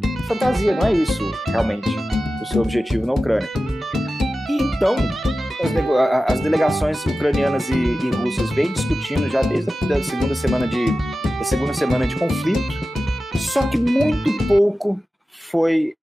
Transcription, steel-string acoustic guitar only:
X:1
M:4/4
L:1/16
Q:1/4=115
K:G
V:1 name="Steel-string acoustic guitar"
B,2 z B,2 z D2 C2 z E2 z C2 | A,2 z A,2 z D2 C2 z D2 z B,2 | C2 z C2 z E2 C2 z D2 z3 | B,2 z4 D2 B,2 z D2 z B,2 |
B,2 z B,2 z D2 C2 z E2 z C2 | A,2 z A,2 z3 C2 z D2 z B,2 | C2 z4 E2 C2 z D2 z B,2 |]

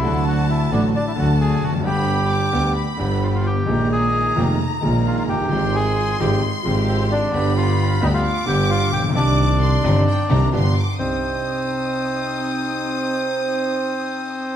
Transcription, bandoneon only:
X:1
M:4/4
L:1/16
Q:1/4=132
K:Cm
V:1 name="Bandoneon"
=E2 ^F2 E2 D2 D E F2 A2 F2 | G8 z4 F F G2- | G2 A4 G2 z4 F F G2- | G2 A4 G2 z4 C C D2- |
D2 F4 E F3 G2 F2 G2 | D12 z4 | C16- | C16 |]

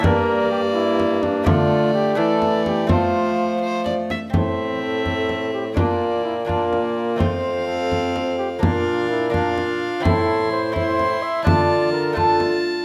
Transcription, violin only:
X:1
M:6/8
L:1/8
Q:3/8=84
K:Aphr
V:1 name="Violin"
d6 | d3 d3 | c3 c d e | e6 |
d3 d3 | f6 | f3 f3 | c'3 c'3 |
a3 a3 |]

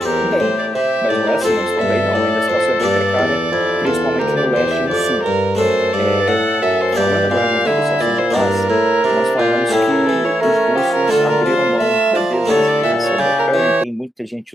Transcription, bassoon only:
X:1
M:4/4
L:1/8
Q:1/4=87
K:Gdor
V:1 name="Bassoon" clef=bass
E,, A,, C, A,, F,, G,, A,, F,, | G,, E,, F,, E,, D,, E,, F,, G,, | ^F,, G,, A,, F,, G,, B,, D, B,, | [K:Aphr] G,, A,, C, B,, A,, E, A, F, |
D, F, A, F, D, B,, ^C, E, |]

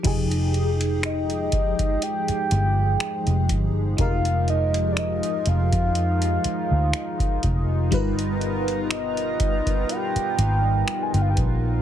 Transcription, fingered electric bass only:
X:1
M:4/4
L:1/16
Q:"Swing 16ths" 1/4=61
K:Fm
V:1 name="Fingered electric bass" clef=bass
F,,,6- F,,, z3 G,,,2 z F,,, G,,,2 | F,,,4- F,,, z F,,, F,,3 z =D,, z2 F,,,2 | G,,,6- G,,, z3 A,,,2 z G,,, ^A,,,2 |]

